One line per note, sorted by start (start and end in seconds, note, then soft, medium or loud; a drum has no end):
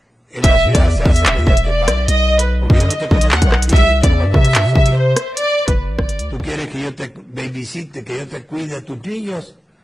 0.44 0.66 E1 loud
0.44 0.73 E5 loud
0.44 kick loud
0.44 closed hi-hat medium
0.64 0.74 B2 loud
0.74 0.97 E2 loud
0.74 0.84 D5 medium
0.74 kick medium
0.74 closed hi-hat medium
0.95 1.05 D1 loud
1.05 1.28 E2 loud
1.05 1.44 E5 medium
1.05 kick loud
1.16 closed hi-hat medium
1.26 1.38 D1 loud
1.26 clap loud
1.26 closed hi-hat medium
1.36 1.46 E2 loud
1.47 1.89 E1 loud
1.47 1.65 E5 medium
1.47 kick loud
1.57 closed hi-hat medium
1.67 2.06 D5 medium
1.88 2.07 B1 loud
1.88 cross-stick medium
1.88 closed hi-hat medium
2.08 2.67 B1 loud
2.08 2.37 D#5 loud
2.08 closed hi-hat medium
2.39 2.48 B4 medium
2.39 closed hi-hat medium
2.70 2.90 F#2 loud
2.70 3.08 D#5 medium
2.70 kick medium
2.80 closed hi-hat medium
2.90 closed hi-hat medium
3.11 3.33 B1 loud
3.11 3.29 D#5 medium
3.11 kick medium
3.21 closed hi-hat medium
3.31 3.41 D#2 loud
3.31 3.50 F#5 medium
3.31 clap loud
3.42 3.71 B1 loud
3.42 kick loud
3.42 closed hi-hat medium
3.52 cross-stick medium
3.52 clap medium
3.62 closed hi-hat medium
3.69 4.02 C2 loud
3.69 4.02 E5 loud
3.69 kick loud
3.69 closed hi-hat medium
3.76 closed hi-hat soft
4.03 4.26 E2 loud
4.03 4.12 D5 medium
4.03 kick medium
4.03 closed hi-hat medium
4.24 4.34 G2 loud
4.34 4.56 C3 loud
4.34 4.73 E5 medium
4.34 kick loud
4.45 closed hi-hat medium
4.55 4.67 G2 loud
4.55 clap loud
4.55 closed hi-hat medium
4.65 4.75 C3 loud
4.75 5.15 C3 loud
4.75 4.93 E5 medium
4.75 kick loud
4.86 closed hi-hat medium
4.96 5.35 C5 medium
5.16 cross-stick medium
5.16 closed hi-hat medium
5.37 5.66 D5 loud
5.37 closed hi-hat medium
5.68 5.90 F#1 loud
5.68 5.77 B4 medium
5.68 kick medium
5.68 closed hi-hat medium
5.88 5.98 A1 loud
5.99 6.21 G1 loud
5.99 6.37 D5 medium
5.99 kick medium
5.99 cross-stick medium
6.09 closed hi-hat medium
6.19 6.31 D2 loud
6.19 closed hi-hat medium
6.30 6.39 G1 loud
6.40 6.62 D2 loud
6.40 6.58 D5 medium
6.40 kick medium
6.50 closed hi-hat medium
6.60 6.70 D3 loud
6.60 6.78 G5 medium
6.60 clap loud
6.71 7.00 G1 loud
6.71 kick loud
6.71 closed hi-hat medium
6.81 cross-stick medium
6.91 closed hi-hat medium